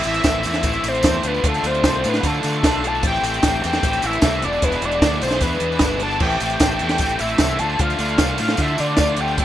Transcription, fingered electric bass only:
0.05 A1
0.24 A1
0.45 E2
0.63 A1
0.84 A1
1.03 E2
1.24 D2
1.43 D2
1.64 D2
1.83 C2
2.05 A2
2.24 D3
2.44 D3
2.64 B1
3.03 A1
3.23 A1
3.43 A1
3.65 E2
3.83 A1
4.04 A1
4.22 C2
4.43 E1
4.63 E1
4.82 E1
5.02 D2
5.23 B1
5.41 E2
5.61 E2
5.80 G1
6.21 A1
6.41 A1
6.61 A1
6.81 E2
6.99 A1
7.21 A1
7.40 C2
7.60 D2
7.80 D2
7.99 D2
8.19 C2
8.40 A2
8.59 D3
8.80 D3
8.98 D2
9.38 A1

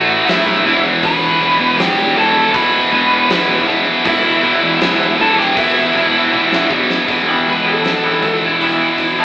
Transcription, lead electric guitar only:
Already playing: F#4 F#5
0.28 E4 E5
1.04 B4 B5
1.79 G4 G5
2.17 A4 A5
2.54 B4 B5
4.07 E4 E5
5.21 A4 A5
5.38 G4 G5
5.57 E4 E5
7.49 B4
7.69 A4
8.46 E4
9.20 D4

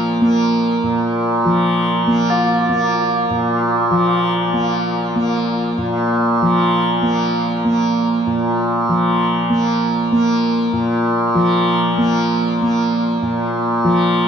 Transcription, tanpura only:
Already playing: A#2 F3 A#3
0.21 A#3
0.83 A#2
1.45 F3
2.07 A#3
2.69 A#3
3.30 A#2
3.91 F3
4.53 A#3
5.16 A#3
5.78 A#2
6.42 F3
7.03 A#3
7.65 A#3
8.27 A#2
8.89 F3
9.50 A#3
10.12 A#3
10.73 A#2
11.35 F3
11.98 A#3
12.62 A#3
13.22 A#2
13.84 F3

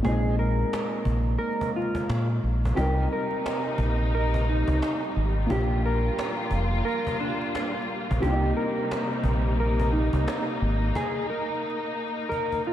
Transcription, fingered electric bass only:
0.05 A#1
1.06 A#1
2.10 A#2
2.44 A#1
2.78 C2
3.78 A#1
4.68 C2
5.16 G#1
5.50 A#1
6.51 F1
8.11 A#1
8.23 C2
9.24 A#1
10.13 C2
10.62 G#1

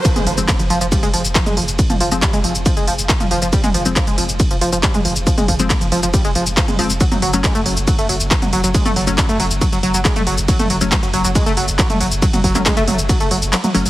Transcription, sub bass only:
0.16 F1
0.27 F1
0.38 F1
0.59 F1
0.70 F1
0.81 F1
1.03 F1
1.14 F1
1.25 F1
1.57 F1
1.68 F1
1.90 F1
2.01 F1
2.12 F1
2.33 F1
2.44 F1
2.55 F1
2.77 F1
2.88 F1
2.99 F1
3.31 F1
3.42 F1
3.64 F1
3.75 F1
3.86 F1
4.07 F1
4.18 F1
4.29 F1
4.51 F1
4.61 F1
4.73 F1
5.05 F1
5.16 F1
5.38 F1
5.48 F1
5.59 F1
5.81 F1
5.92 F1
6.03 F1
6.25 F1
6.35 F1
6.46 F1
6.79 F1
6.90 F1
7.12 F#1
7.22 F#1
7.33 F#1
7.55 F#1
7.66 F#1
7.77 F#1
7.99 F#1
8.09 F#1
8.20 F#1
8.53 F#1
8.64 F#1
8.86 F#1
8.96 F#1
9.07 F#1
9.29 F#1
9.40 F#1
9.51 F#1
9.72 F#1
9.83 F#1
9.94 F#1
10.27 F#1
10.38 F#1
10.59 F#1
10.70 F#1
10.81 F#1
11.03 F#1
11.14 F#1
11.25 F#1
11.47 F#1
11.57 F#1
11.68 F#1
12.01 F#1
12.12 F#1
12.33 F#1
12.44 F#1
12.55 F#1
12.77 F#1
12.88 F#1
12.99 F#1
13.20 F#1
13.31 F#1
13.42 F#1
13.74 F#1
13.86 F#1

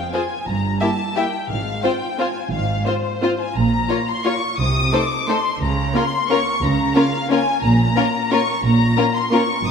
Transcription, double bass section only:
0.47 G1
1.49 G#1
2.52 G#1
3.56 A#1
4.59 C2
5.61 C#2
6.62 C#2
7.64 A#1
8.64 A#1
9.65 F#1

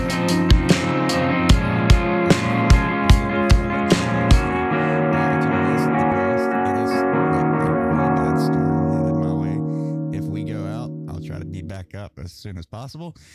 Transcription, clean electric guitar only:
Already playing: F3
0.09 F3 C4 D#4
0.49 F3 C4 D#4
0.70 C#3 F3 C4 D#4
1.09 C#3 F3 C4 D#4
1.29 F3 C4 D#4
1.49 A#2 F3 G#3 C#4 F4
1.89 F3 G#3 C#4 F4
2.30 A#2 F3 G#3 C#4 F4
2.70 F3 G#3 C#4 F4
2.88 C#4 F4
2.92 G#3
3.29 G#3 C#4 F4
3.70 G#3 C#4 F4
3.90 A#2 F3 G#3 C#4 F4
4.29 D#3 A#3 C#4
4.33 F#4
4.50 C#4 F#4
4.54 A#3
4.70 D#3 A#3 C#4 F#4
5.11 D#3 A#3 C#4 F#4
5.50 D#3 A#3 C#4 F#4
5.91 D#3 A#3 C#4 F#4
6.11 A#3 C#4 F#4
6.51 A#3 C#4 F#4
6.91 A#3 C#4 F#4
7.12 D#3 A#3 C#4 F#4
7.52 D#3 A#3 C#4 F#4
7.71 A#3 C#4 F#4
7.90 D#3 A#3
7.96 C#4 F#4

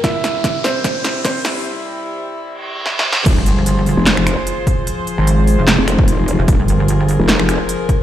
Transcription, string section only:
0.04 C2 C3 G3 E4
3.26 F3 F4 G#4 C5
6.48 A#4

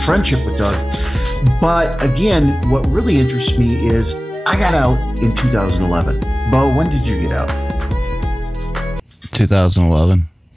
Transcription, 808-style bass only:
0.09 C#2
0.73 C#2
0.94 C#2
1.15 E1
1.36 E1
1.47 E1
2.31 E1
2.42 E2
2.63 E1
2.84 D#2
3.48 D#2
3.90 D#2
4.53 G#1
4.74 G#1
4.85 G#1
5.69 G#1
5.80 G#1
6.01 G#1
6.22 C#2
6.86 C#2
7.49 C#2
7.70 C#2
7.91 E1
8.12 E1
8.23 E1

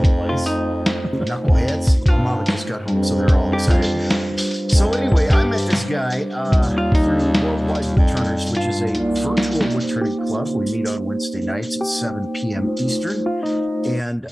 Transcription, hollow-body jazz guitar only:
0.29 F4
0.46 D#4
2.08 F4
3.53 G4
3.70 F4
5.33 G4
6.78 F4
6.94 D#4
8.57 F4
10.01 G4
10.18 F4
11.81 G4
13.26 F4
13.43 D#4

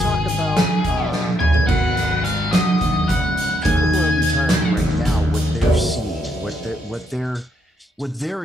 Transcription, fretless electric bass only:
Already playing: G#1
1.40 B1
1.69 G#1
2.81 D#2
3.09 C#2
3.65 D#2
4.77 D#2
5.06 D#2
5.62 G#1

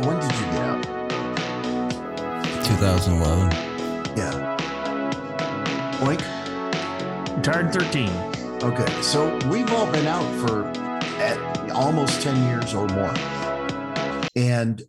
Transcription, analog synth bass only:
0.03 B1
0.29 B1
0.56 B1
0.83 F#1
1.10 B1
1.24 B1
1.37 B1
1.64 B1
1.90 E1
2.04 E1
2.17 E1
2.44 E1
2.71 E1
2.98 B1
3.25 E1
3.38 E1
3.51 E1
3.78 E1
4.05 C#2
4.18 C#2
4.32 C#2
4.59 C#2
4.85 C#2
5.12 G#1
5.38 G#1
5.52 G#1
5.66 C#2
5.92 G#1
6.19 F#1
6.33 F#1
6.46 F#1
6.73 F#1
7.00 F#1
7.26 C#2
7.53 F#1
7.67 F#1
7.80 F#1
8.07 F#1
8.33 B1
8.47 B1
8.61 B1
8.88 B1
9.14 B1
9.41 F#1
9.68 B1
9.81 B1
9.94 B1
10.21 B1
10.48 E1
10.61 E1
10.75 E1
11.01 E1
11.28 E1
11.55 B1
11.81 E1
11.95 E1
12.08 E1
12.35 E1
12.62 C#2
12.75 C#2
12.89 C#2
13.15 C#2
13.42 C#2
13.69 G#1
13.96 C#2
14.09 C#2
14.22 C#2

